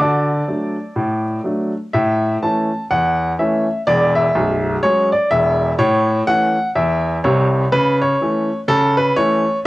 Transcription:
0.00 D3 F#4 D5 A5 D6
0.48 F#3 A3 D4
0.96 A2
1.44 F#3 A3 D4
1.93 A2 E5
2.42 E3 A3 C#4 A5
2.91 E2 F#5
3.39 E3 A3 C#4 E5
3.87 E1 E2 D5
4.15 E5
4.35 B0 B1
4.83 F#3 G#3 C#4 C#5
5.12 D5
5.31 E1 E2 E5
5.79 A2 C#5
6.27 E3 A3 C#4 F#5
6.75 E2 E5
7.24 C2 C3 C#5
7.72 C#3 B4
8.02 C#5
8.21 E3 A3 C#4
8.68 C#3 A4
8.97 B4
9.16 E3 A3 C#4 C#5

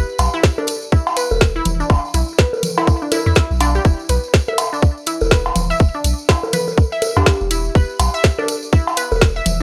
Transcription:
0.09 tambourine
0.18 B1, closed hi-hat, tambourine, cowbell
0.33 E4, tambourine
0.43 kick, snare, tambourine
0.58 D4, tambourine, low bongo
0.67 closed hi-hat, tambourine
0.82 tambourine
0.92 E4, kick, tambourine
1.07 tambourine, cowbell
1.17 B4, closed hi-hat, tambourine
1.31 E1, tambourine, low bongo
1.41 kick, snare, tambourine
1.56 E4, tambourine
1.65 E1, closed hi-hat, tambourine, low conga
1.80 D4, tambourine
1.90 E1, kick, tambourine, cowbell
2.05 tambourine
2.14 B1 E4, closed hi-hat, tambourine
2.28 tambourine
2.38 B4, kick, snare, tambourine
2.53 tambourine, low bongo
2.63 closed hi-hat, tambourine, low conga
2.77 E4, tambourine, cowbell, low bongo
2.87 kick, tambourine
3.02 D4, tambourine
3.12 E4, closed hi-hat, tambourine, low bongo
3.26 E2 E4, tambourine
3.35 E4, kick, snare, tambourine
3.51 B1, tambourine
3.60 D4, closed hi-hat, tambourine, cowbell
3.75 G4, tambourine
3.85 E1 E4, kick, tambourine
3.99 tambourine
4.09 B1 B4, closed hi-hat, tambourine
4.24 tambourine
4.34 kick, snare, tambourine
4.48 E5, tambourine, low bongo
4.58 closed hi-hat, tambourine, cowbell
4.73 D4, tambourine
4.82 kick, tambourine
4.98 tambourine
5.06 E4, closed hi-hat, tambourine
5.21 E1, tambourine, low bongo
5.31 B4, kick, snare, tambourine
5.46 tambourine, cowbell
5.56 E1, closed hi-hat, tambourine, low conga
5.70 E5, tambourine
5.80 E1, kick, tambourine
5.94 D4, tambourine
6.04 B1, closed hi-hat, tambourine
6.18 tambourine
6.29 E4, kick, snare, tambourine, cowbell
6.43 tambourine, low bongo
6.53 B4, closed hi-hat, tambourine, low conga
6.68 tambourine, low bongo
6.78 kick, tambourine
6.92 E5, tambourine
7.02 closed hi-hat, tambourine, low bongo
7.16 E2 D4 G4, tambourine, cowbell
7.26 G4, kick, snare, tambourine
7.41 E1, tambourine
7.51 E4, closed hi-hat, tambourine
7.64 tambourine
7.75 E1 B4, kick, tambourine
7.89 tambourine
8.00 B1, closed hi-hat, tambourine, cowbell
8.14 E5, tambourine
8.23 kick, snare, tambourine
8.38 D4, tambourine, low bongo
8.48 closed hi-hat, tambourine
8.63 tambourine
8.72 E4, kick, tambourine
8.87 tambourine, cowbell
8.97 B4, closed hi-hat, tambourine
9.12 E1, tambourine, low bongo
9.21 kick, snare, tambourine
9.36 E5, tambourine
9.46 E1, closed hi-hat, tambourine, low conga

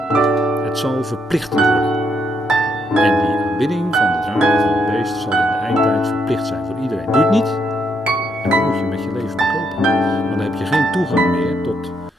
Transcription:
Already playing: C#4 E4 A4 E5 F#5 E6 F#6
0.10 A2 D4 F#4 E6
0.15 A4 D5 D6
1.52 A2 D4
1.56 F#4 A4 F#5 F#6
2.50 A5 A6
2.91 G#2 D4 E4
2.96 B4 G#5 G#6
3.93 F#5 F#6
4.35 G#2 D4 E4
4.41 B4 G#5 G#6
5.32 F#5 F#6
5.69 A2 C#4
5.74 E4 A4 E5 E6
7.08 A2 C#4 E4
7.13 A4 E5 E6
8.06 C#6 C#7
8.45 G2 C#4
8.49 E4 A4 B5 B6
9.39 A5 A6
9.78 G2 C#4
9.82 E4 A4 G5 G6
10.73 A5 A6
11.10 F2 A3 D4
11.16 A4 B5 B6

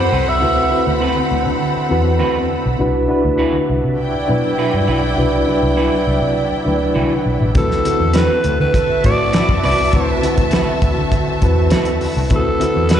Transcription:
Already playing: F#2 D3 F#3 C4 E4 F#4 A4 B4 C5 F#5 B5
0.11 C2 C4 F#4 B4
0.29 E5
0.41 D2 C4 E4 F#4 B4
0.71 C4 E4 F#4 B4
0.87 D2
1.00 C4 F#4 B4
1.31 D2
1.46 D3
1.76 muted fingered electric bass stroke
1.89 E2 C4 E4 F#4 B4
2.19 D2 C4 F#4 B4
2.66 B1
2.79 C2 C3 B3 D4 E4 F#4 B4
3.08 D4 E4 F#4 B4
3.25 D2
3.38 E4 F#4 B4
3.70 C2
3.84 C3
3.98 E4 D5 G5
4.15 muted fingered electric bass stroke
4.28 B2 F#3 D4 E4 B4
4.58 E4 F#4 B4
4.74 G2
4.87 B1 E4 F#4 B4
5.17 C2 D4 E4 F#4 B4
5.47 F#3 D4 E4 B4
5.63 C2
5.76 E4 F#4 B4
6.07 C2
6.22 C3
6.52 muted fingered electric bass stroke
6.65 D2 F#3 D4 E4 B4
6.94 C2 E4 F#4 B4
7.26 B1
7.41 A1
7.55 D2 D3 C4 E4 F#4 A4 B4, kick, closed hi-hat
7.71 snare
7.85 C4 E4 F#4 A4, closed hi-hat
8.00 E2
8.13 C4 F#4 B4, snare, closed hi-hat
8.18 B4
8.44 D2, closed hi-hat
8.60 D3 B4
8.74 F#4 E5 A5, kick, closed hi-hat
8.89 muted fingered electric bass stroke
9.03 A2 C4 E4 F#4 B4 D5, kick, closed hi-hat
9.33 C4 F#4 B4, snare, closed hi-hat
9.49 F#2, kick
9.62 C2 C4 F#4 B4 D5, open hi-hat
9.93 D2 C4 E4 F#4 B4, kick, closed hi-hat
10.23 C4 E4 F#4 B4, closed hi-hat
10.38 D2, kick, closed hi-hat
10.51 C4 F#4 B4, snare, closed hi-hat
10.82 D2, kick, closed hi-hat
10.98 D3
11.12 kick, closed hi-hat
11.28 muted fingered electric bass stroke
11.41 E2 C4 E4 F#4 B4, kick, closed hi-hat
11.70 D2 C4 F#4 B4, snare, closed hi-hat
11.85 closed hi-hat
12.01 open hi-hat
12.17 C2
12.30 D2 C4 E4 F#4 B4, kick, closed hi-hat
12.36 A4
12.60 C4 E4 F#4 B4, closed hi-hat
12.76 E2
12.89 C4 F#4 B4, snare, closed hi-hat
12.94 B4

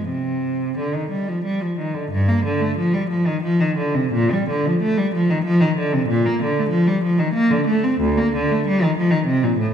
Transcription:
Already playing: G#3
0.09 C3
0.78 D3
0.94 D#3
1.10 G3
1.28 F3
1.44 G3
1.61 F3
1.79 D#3
1.94 D3
2.11 G2
2.29 A#3
2.45 D3
2.61 A3
2.77 F3
2.94 G3
3.10 F3
3.26 D#3
3.43 F3
3.60 D#3
3.77 D3
3.94 C3
4.13 A#2
4.33 G3
4.49 D3
4.66 F3
4.82 A3
4.98 G3
5.15 F3
5.30 D#3
5.45 F3
5.61 D#3
5.77 D3
5.93 C3
6.08 A#2
6.26 A#3
6.42 D3
6.59 A3
6.69 F3
6.87 G3
7.04 F3
7.18 D#3
7.34 A#3
7.51 D3
7.67 A3
7.84 C4
8.01 D2
8.18 A#3
8.35 D3
8.51 A3
8.67 G3
8.83 D#3
8.98 F3
9.11 D#3
9.26 C3
9.44 A#2
9.59 A2

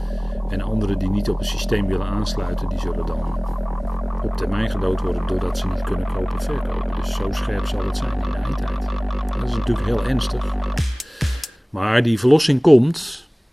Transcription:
Already playing: E1
0.35 E1
3.83 F1
7.30 G1
10.78 kick, snare
11.00 closed hi-hat
11.22 kick, snare
11.44 closed hi-hat

